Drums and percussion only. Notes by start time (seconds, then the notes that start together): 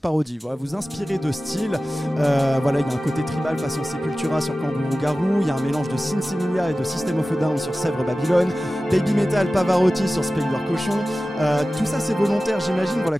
0.40 cabasa
0.90 cabasa
1.07 cabasa
1.57 cabasa
1.74 cabasa
2.24 cabasa
2.39 cabasa
2.90 cabasa
3.07 cabasa
3.58 cabasa
3.74 cabasa
4.24 cabasa
4.41 cabasa
4.91 cabasa
5.07 cabasa
5.57 cabasa
5.73 cabasa
6.24 cabasa
6.40 cabasa
6.90 cabasa
7.07 cabasa
7.57 cabasa
7.73 cabasa
8.25 cabasa
8.41 cabasa
8.90 cabasa
9.07 cabasa
9.57 cabasa
9.73 cabasa
10.24 cabasa
10.40 cabasa
10.91 cabasa
11.06 cabasa
11.58 cabasa
11.73 cabasa
12.25 cabasa
12.40 cabasa
12.90 cabasa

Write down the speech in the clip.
parodies, voilà, vous inspirez de style, Euh, voilà, il y a un côté tribal façon Sepultura sur Kangourou Garou, il y a un mélange de Sins Emilia et de System of a Down sur Sèvres Babylone, Baby Metal Pavarotti sur Spider Cochon, tout ça c'est volontaire j'imagine, voilà